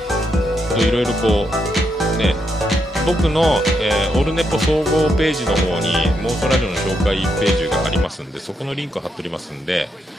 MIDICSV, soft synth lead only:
0, 0, Header, 1, 2, 480
1, 0, Start_track
1, 0, Tempo, 476190
1, 338, Time_signature, 4, 2, 24, 8
1, 8117, End_track
2, 0, Start_track
2, 0, Title_t, "Soft synth lead"
2, 0, Program_c, 0, 80
2, 0, Note_on_c, 0, 71, 97
2, 150, Note_off_c, 0, 71, 0
2, 337, Note_on_c, 0, 71, 89
2, 422, Note_off_c, 0, 71, 0
2, 468, Note_on_c, 0, 71, 80
2, 538, Note_off_c, 0, 71, 0
2, 709, Note_on_c, 0, 71, 97
2, 1110, Note_off_c, 0, 71, 0
2, 1668, Note_on_c, 0, 69, 97
2, 2310, Note_off_c, 0, 69, 0
2, 2629, Note_on_c, 0, 73, 91
2, 2699, Note_off_c, 0, 73, 0
2, 2736, Note_on_c, 0, 73, 78
2, 2821, Note_off_c, 0, 73, 0
2, 3588, Note_on_c, 0, 71, 93
2, 3822, Note_off_c, 0, 71, 0
2, 3828, Note_on_c, 0, 69, 90
2, 3990, Note_off_c, 0, 69, 0
2, 4897, Note_on_c, 0, 66, 95
2, 4982, Note_off_c, 0, 66, 0
2, 5029, Note_on_c, 0, 66, 78
2, 5099, Note_off_c, 0, 66, 0
2, 5137, Note_on_c, 0, 69, 100
2, 5814, Note_off_c, 0, 69, 0
2, 6470, Note_on_c, 0, 73, 90
2, 6539, Note_off_c, 0, 73, 0
2, 6578, Note_on_c, 0, 73, 76
2, 6662, Note_off_c, 0, 73, 0
2, 7430, Note_on_c, 0, 71, 97
2, 7831, Note_off_c, 0, 71, 0
2, 8017, Note_on_c, 0, 71, 91
2, 8102, Note_off_c, 0, 71, 0
2, 8117, End_track
0, 0, End_of_file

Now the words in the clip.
といろいろこう、ね、僕の、えーオルネポ総合ページの方に妄想ラジオの紹介ページがありますんで、そこのリンクを貼っておりますんで、